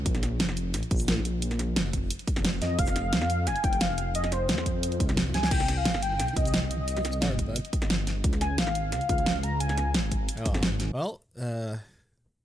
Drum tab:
CC |----------------|----------------|----------------|----------------|
HH |xxx-x-x-xxxxx-x-|xxx-x-x-xxxxx-x-|xxx-x-x-xxxxx-x-|xxx-x-x-xxxxx-x-|
SD |-oo-oo--o---o---|-oo-o------oo-o-|-oo-oo--o---o---|-oo-oo-----oo-oo|
BD |o---------o-----|------o---o-----|o---------o-----|------o---o-----|

CC |x---------------|----------------|----------------|----------------|
HH |xxx-x-x-xxxxx-x-|xxx-x-x-xxxxx-x-|xxx-x-x-xxxxx-x-|xxx-x-x-xxxxx-x-|
SD |-oo-oo--o---o---|-oo-o------oo-o-|-oo-oo--o---o---|-oo-o------oo-o-|
BD |o---------o-----|------o---o-----|o---------o-----|------o---o-----|